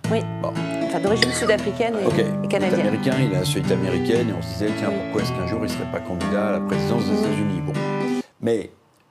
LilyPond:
<<
  \new Staff \with { instrumentName = "Steel-string acoustic guitar" } { \time 4/4 \key a \mixolydian \tempo 4 = 117 << { r4 <e a cis' e'>8 <cis' e'>8 r2 | r4 <d g b g'>4 r4 <d g b g'>8 <b g'>8 | r4 <e a cis' e'>4 r2 | r4 <d g b g'>8 <b g'>8 r4 <d g b g'>8 <b g'>8 | } \\ { a,2 b,4 a,4 | g,2 d2 | a,2 b,4 a,4 | g,2 d2 | } >> }
  \new Staff \with { instrumentName = "Fingered electric bass" } { \clef bass \time 4/4 \key a \mixolydian a,,2 e,,2 | g,,2 cis,4 b,,4 | a,,2 e,,2 | r1 | }
>>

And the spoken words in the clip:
Oui. Bon. Enfin, d'origine sud-africaine et, Ok, et il est canadienne. américain, il a la nationalité américaine, et on se disait, tiens, Oui. pourquoi est-ce qu'un jour il ne serait pas candidat à la présidence des Mm. États-Unis? Bon. Mais